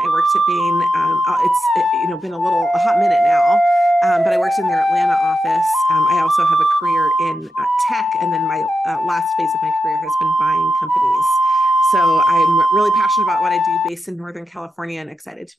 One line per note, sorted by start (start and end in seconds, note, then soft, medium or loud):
0.05 0.61 D6 medium
0.60 1.38 C6 medium
1.37 1.61 B5 medium
1.61 2.09 A5 medium
2.38 2.64 A5 medium
2.62 4.18 F5 medium
4.17 4.44 E5 medium
4.43 4.62 G5 medium
4.62 4.70 A5 medium
4.69 5.49 G5 medium
5.47 5.76 A5 medium
5.74 6.30 C6 medium
6.28 6.81 D6 medium
6.83 7.31 C6 medium
7.55 7.64 C6 medium
7.62 7.90 B5 medium
7.88 8.70 A5 medium
8.68 8.96 G5 medium
8.95 10.05 A5 medium
10.06 10.85 C6 medium
10.88 11.17 B5 medium
11.15 13.30 C6 medium
13.28 13.88 A5 medium